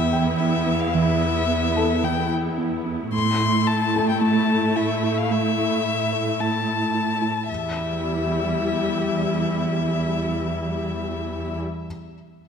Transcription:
Already playing: E2 B3 E4 E5
0.13 G5
0.39 B3 E5
0.67 B3
0.81 F5
0.94 E3 E5
1.76 E4 A4 A5
2.03 E3 G5
2.58 B3
2.86 B3
3.12 A2 A3 E4 C6
3.67 A5
3.94 A4 A5
4.09 G5
4.21 A3 A5
4.76 E4 E5
5.03 E4
5.18 F5
5.31 A3 E5
6.13 A4
6.40 A3 A5
6.95 E4
7.22 E4
7.49 E2 G3 E4 E5

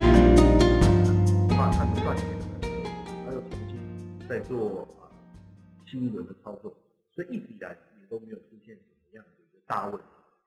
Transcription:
Already playing: A#1 A#2 F4
0.13 G3 C4 D4, closed hi-hat, shaker
0.36 D#4, closed hi-hat, shaker
0.59 F4, kick, closed hi-hat, shaker
0.81 G2 F3 B3 D#4, kick, cross-stick, closed hi-hat, shaker
1.04 closed hi-hat, shaker
1.27 closed hi-hat, shaker
1.49 F3 B3 D#4 G#4, kick, closed hi-hat, shaker
1.72 D#2 G2, kick, cross-stick, closed hi-hat, shaker
1.95 F3 B3 D#4 A#4, closed hi-hat, shaker
2.17 cross-stick, closed hi-hat, shaker
2.40 kick, closed hi-hat, shaker
2.62 C2 C3 F3 A#3 D#4 A#4, kick, closed hi-hat, shaker
2.85 G#4, cross-stick, closed hi-hat, shaker
3.06 F3 A#3 D#4 G4, closed hi-hat, shaker
3.30 kick, closed hi-hat, shaker
3.51 G2 F4, kick, cross-stick, closed hi-hat, shaker
3.76 F3 A#3 D#4, closed hi-hat, shaker
3.98 closed hi-hat, shaker
4.21 G4, kick, closed hi-hat, shaker
4.43 C2 C3 F3 A#3 D#4, kick, cross-stick, closed hi-hat, shaker
4.66 closed hi-hat, shaker
4.89 closed hi-hat, shaker
5.10 F3 A#3 D#4, kick, closed hi-hat, shaker
5.34 G2, kick, cross-stick, closed hi-hat, shaker
5.56 F3 A#3 D#4, closed hi-hat, shaker
5.80 cross-stick, closed hi-hat, shaker
6.02 kick, closed hi-hat, shaker

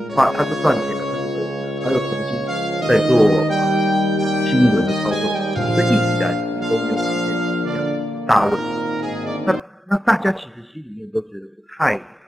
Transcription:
Already playing: G#3
0.10 C#2 C#3 F4 C#5
1.80 C#3 C#5
2.48 F3 F5
2.81 D#2 D#3 D#4 D#5
3.49 G3 G5
4.17 G3 G5
4.87 D#3 D#5
5.08 G#3 G#5
5.32 G3 G5
5.55 A#1 A#2 F3 A#3 D4 F5
6.60 F3 F5
6.95 F3 F5
7.64 D3 D5
8.32 G#1 A#2 D#4 A#4
9.02 G#2 G#4
9.25 D3 D5
9.48 C3 C5

